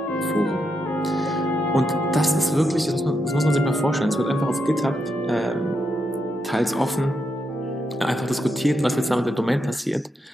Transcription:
0.07 G#1 F3 C4 C5
0.46 A#4
0.86 F3 C4 G#4
1.27 F4
2.48 D#4
2.88 F4
3.26 A#1 G3 C#4 F5
3.68 D#5
4.07 G3 C#4 C#5
4.48 C5
4.89 B1 G3 B3 F4 D5
5.54 B4
5.74 E4 A4
6.17 D4
6.60 C2 G3 E4 A4
7.48 A#3 E4 G4
7.93 G#3
8.39 G3
8.83 F3
9.26 G3

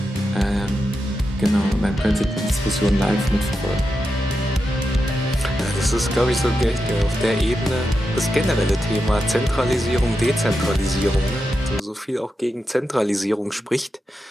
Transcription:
Already playing: C3 G3 C5
0.14 G2 C3 G3, snare, ride
0.41 C2 C3 G3, kick, ride
0.67 C2 C3 G3, ride
0.93 C2 C3 G3, ride
1.19 C2 C3 G3, kick, ride
1.45 D#2 D#3 A#3 D#4, snare, ride
1.71 D#2 D#3 A#3, kick, ride
1.97 D#2 D#3 A#3 D#4 D#5, kick
2.11 kick
2.23 A#2 D#3 A#3, kick
2.37 snare
2.49 C2 C3 G3 C4 G4 D5, kick, crash
2.75 C2, ride
2.89 kick
3.01 C3 G3 C4 C5, ride
3.27 C2 C3 G3 C4, kick, ride
3.52 G1 C3 G3 C4 E5, snare, ride
3.79 C2, kick, ride
4.04 C2 C3 G3 C4 D5, ride
4.30 C2 C3 G3 C4, snare, ride
4.56 C2 C3 G3 C4 C5, kick, ride
4.82 C2, ride
4.95 kick
5.07 C3 G3 C4 D5, ride
5.33 C2 C3 G3 C4 E5, kick, ride
5.59 G1 C3 G3 C4 C5, snare, ride
5.85 C2, kick, ride
6.03 A#4
6.11 C2 C3 G3 C4 G5, ride
6.37 C2 C3 G3 C4, snare, ride
6.62 A2 E3 A3 E4 A4 E5, kick, ride
6.89 A1, ride
7.02 kick
7.14 A2 E3 A3 E5, ride
7.39 A1 A2 E3 A3, kick, ride
7.66 E1 A2 E3 A3 D5, snare, ride
7.92 A1 C5, kick, ride
8.17 A1 A2 E3 A3 E5, ride
8.43 A1 A2 E3 A3 D5, snare, ride
8.69 A1 A2 E3 A3 D4 E5, kick, ride
8.95 A1, ride
9.08 kick
9.21 A2 E3 A3, ride
9.46 A1 A2 E3 A3, kick, ride
9.71 E1 A2 E3 A3, snare, ride
9.98 A1, kick, ride
10.23 A1 A2 E3 A3 E5, ride
10.49 D2 A2 E3 A3, snare
10.63 snare
10.75 C2 C3 G3 C4 G4 D5, kick, crash
11.01 C2, ride
11.14 kick
11.25 C3 G3 C4 C5, ride
11.51 C2 C3 G3 C4, kick, ride
11.76 C3

